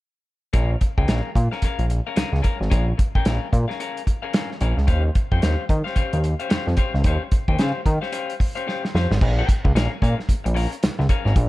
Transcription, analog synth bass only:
0.54 A#1
0.98 C#2
1.08 A#1
1.35 A#2
1.62 A#1
1.79 A#1
2.17 C#2
2.32 C#2
2.60 G#1
2.71 A#1
3.16 A#1
3.26 A#1
3.53 A#2
4.61 A#1
4.77 C#2
4.88 D#2
5.32 F2
5.43 D#2
5.70 D#3
5.96 D#2
6.13 D#2
6.51 F2
6.67 F2
6.94 C#2
7.05 D#2
7.48 D#2
7.59 C#3
7.86 D#3
8.95 F2
9.11 G#1
9.22 A#1
9.64 C#2
9.75 A#1
10.02 A#2
10.29 A#1
10.46 A#1
10.83 C#2
10.99 C#2
11.25 G#1
11.36 A#1

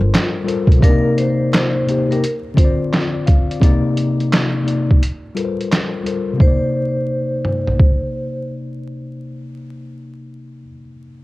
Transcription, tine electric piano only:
Already playing: G3 F4 A4 A#4 C5
0.44 G3 F4 A4 A#4 C5
0.81 C3 A#3 D4 D5
0.90 D#4
1.86 C3 A#3 D#4 G4
2.09 C3 A#3 D#4 G4
2.54 D3 C4 F4 C5
2.64 D5
3.14 D5
3.26 F5
3.51 D5
3.60 C3 A#3 D#4 D5
4.63 C3 A#3 D#4 D5
5.35 G3 F4 A4 A#4 B4
5.44 C5
6.04 G3 F4 A4 A#4 C5
6.33 C3
6.38 A#3
6.43 D#4
6.47 D5

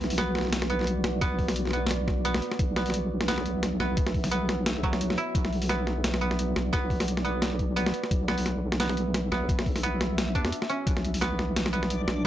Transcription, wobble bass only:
Already playing: B1
1.04 B1
1.22 B1
2.59 B1
3.80 B1
3.97 B1
5.35 B1
6.56 B1
6.73 B1
8.11 B1
9.31 B1
9.49 B1
10.35 E2
10.87 B1
12.07 B1

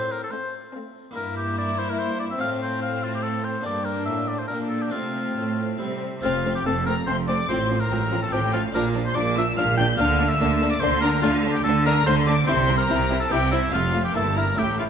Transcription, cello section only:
Already playing: A2
1.16 G2
2.41 A2
3.66 G2
4.08 A2
4.51 A#2
4.94 C3
5.38 A2
5.81 C3
6.23 F2
6.65 F2
7.07 F2
7.49 A2
7.90 A2
8.32 A2
8.74 A#2
9.16 A#2
9.57 A#2
9.98 D3
10.40 D3
10.82 D3
11.24 D3
11.65 D3
12.07 D3
12.48 C3
12.89 C3
13.31 C3
13.73 F2
14.15 G2
14.57 A2

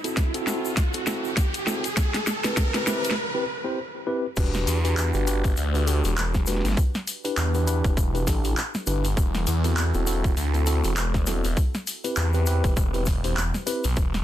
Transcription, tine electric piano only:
0.04 C4 E4 F#4 A4
0.34 C4 E4 F#4 A4
0.47 C4 E4 F#4 A4
0.94 C4 E4 F#4 A4
1.07 C4 E4 F#4 A4
1.67 C4 E4 F#4 A4
2.44 C4 E4 G4 B4
2.74 C4 E4 G4 B4
2.87 C4 E4 G4 B4
3.34 C4 E4 G4 B4
3.64 C4 E4 G4 C5
4.07 C4 E4 G4 B4
4.37 D4 F#4 G4 B4
4.84 D4 F#4 G4 B4
5.14 D4 F#4 G4 B4
5.27 D4 F#4 G4 B4
5.74 D4 F#4 G4 B4
5.87 D4 F#4 G4 A4
6.47 D4 F#4 G4 B4
7.24 D4 E4 G4 B4
7.54 D4 E4 G4 B4
7.67 D4 E4 G4 B4
8.14 D4 E4 G4 B4
8.27 D4 E4 G4 A4
8.87 D4 E4 G4 B4
9.64 C4 E4 F#4 A4
9.94 C4 E4 F#4 A4
10.07 C4 E4 F#4 A4
10.54 C4 E4 F#4 A4
10.67 C4 E4 F#4 A4
11.27 C4 E4 F#4 A4
12.04 C4 E4 G4 B4
12.34 C4 E4 G4 B4
12.47 C4 E4 G4 B4
12.94 C4 E4 G4 B4
13.24 C4 E4 G4 C5
13.67 C4 E4 G4 B4

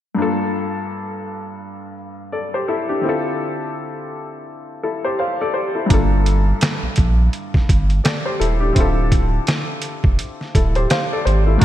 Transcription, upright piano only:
0.15 G2 A#3 D4
0.20 F4 A4
2.32 A4 D5
2.54 G4 C5
2.68 E4 A4
2.89 D4 G4
3.01 D3 C4 E4
3.07 F4 A4
4.83 E4 A4
5.04 G4 C5
5.19 C5 F5
5.41 A4 D5
5.54 G4 C5
5.75 E4 A4
5.86 G2 A#3 D4
5.92 F4 A4
8.04 A4 D5
8.25 G4 C5
8.40 E4 A4
8.60 D4 G4
8.73 D3 C4 E4
8.78 F4 A4
10.55 E4 A4
10.76 G4 C5
10.90 C5 F5
11.12 A4 D5
11.25 G4 C5
11.47 E4 A4
11.58 G2 A#3

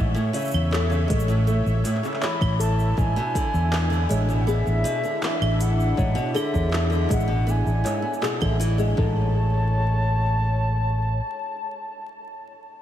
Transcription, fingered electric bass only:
Already playing: A1
0.54 E2
1.10 A1
1.66 A1
2.42 A1
2.98 A1
3.54 E2
4.11 A1
4.67 A1
5.41 A1
5.98 A1
6.54 E2
7.11 A1
7.66 A1
8.42 A1
8.98 A1

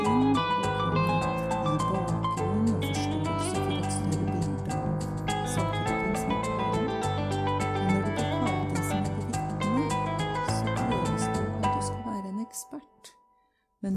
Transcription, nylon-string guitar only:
0.05 G#2
0.35 E4
0.63 G#4
0.92 G#3 G#4
1.20 A2
1.51 C4
1.80 B2
2.10 A2
2.38 G2 G3 D4 A4
2.68 D4
2.97 G3
3.27 D4
3.55 D4
3.83 G3
4.41 G2
4.69 G#2
5.00 B3
5.57 G#2
5.87 A2 A3 C4 E4
6.18 C4
6.46 A3
6.76 E4
7.32 D4
7.60 G3
7.89 D4
8.18 D4
8.46 G3
9.04 G2
9.33 G#2
9.64 B3
10.19 G#2
10.48 A2
10.78 C4
11.06 A3
11.35 E4
11.63 G2 G3 B3 D4 B4

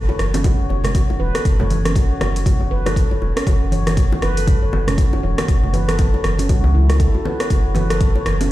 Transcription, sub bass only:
0.19 F#1
0.70 F#1
1.20 E1
1.45 F#1
2.21 F#1
2.71 F#1
3.22 E1
3.47 F#1
4.22 F#1
4.73 F#1
5.23 E1
5.48 F#1
6.24 F#1
6.49 C#2
7.50 F#1
8.26 F#1

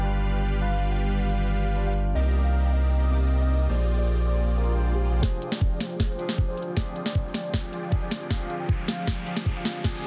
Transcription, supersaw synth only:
Already playing: G3 G4 B4 D5 F5
2.15 C4 G4 A#4 D5 D#5
3.69 A#3 F4 G4 G#4 C5 D5
5.23 F3 F4 G#4 D5 G5
5.42 F3 F4 G#4 D5 G5
5.52 F3 F4 G#4 D5 G5
5.61 F3 F4 G#4 D5 G5
5.80 F3 F4 G#4 D5 G5
6.00 F3 F4 G#4 D5 G5
6.19 F3 F4 G#4 D5 G5
6.29 F3 F4 G#4 D5 G5
6.48 F3 F4 G#4 D5 G5
6.67 F3 F4 G#4 D5 G5
6.77 F3 F4 G#4 D5 G5
6.96 F3 F4 G#4 D5 G5
7.06 F3 F4 G#4 D5 G5
7.15 F3 F4 G#4 D5 G5
7.34 F3 F4 G#4 D5 G5
7.54 F3 F4 G#4 D5 G5
7.73 F3 F4 G#4 D5 G5
7.83 F3 F4 G#4 D5 G5
8.02 F3 F4 G#4 D5 G5
8.21 F3 F4 G#4 D5 G5
8.30 F3 F4 G#4 D5 G5
8.50 F3 F4 G#4 D5 G5
8.60 F3 F4 G#4 D5 G5
8.69 F3 F4 G#4 D5 G5
8.88 F3 F4 G#4 D5 G5
9.07 F3 F4 G#4 D5 G5
9.27 F3 F4 G#4 D5 G5
9.36 F3 F4 G#4 D5 G5
9.56 F3 F4 G#4 D5 G5
9.75 F3 F4 G#4 D5 G5
9.84 F3 F4 G#4 D5 G5

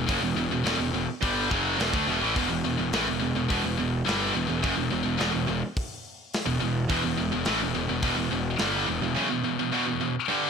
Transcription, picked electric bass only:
0.09 F#1
0.21 E1
0.35 E1
0.49 E1
0.65 E1
0.78 E1
0.93 E1
1.22 G1
1.51 F#1
1.79 E1
1.94 D2
2.07 E1
2.22 A1
2.36 E1
2.51 E1
2.64 E1
2.79 E1
2.92 A1
3.07 E1
3.20 E1
3.35 E1
3.51 E1
3.64 E1
3.79 E1
4.07 G1
4.35 E1
4.49 E1
4.64 F#1
4.77 E1
4.92 E1
5.06 E1
5.20 E1
5.34 E1
5.49 E1
6.47 E1
6.62 E1
6.90 E1
7.06 E1
7.20 E1
7.34 E1
7.48 A1
7.62 E1
7.77 E1
7.90 E1
8.03 E1
8.17 E1
8.32 E1
8.59 G1
8.88 E1
9.02 E1

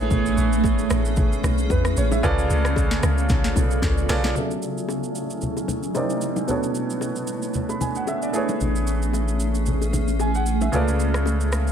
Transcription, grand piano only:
Already playing: A3 E4 G#4 B4 C#5
1.71 B4
1.98 C#5
2.12 E5
2.23 C#3 C#4 F4 A4 B4 D5
4.09 C#3 C#4 F4 A4 B4 D5
4.34 F#3 C#4 G#4 A4 E5
5.95 C3 C4 D#4 A#4 D5
6.47 B2 B3 D4 A4 C#5
7.70 B5
7.81 G#5
7.96 F#5
8.08 E5
8.23 D5
8.33 A3 E4 G#4 B4 C#5
10.21 G#5
10.35 F#5
10.62 E5
10.72 C#3 C#4 F4 A4 B4 D5

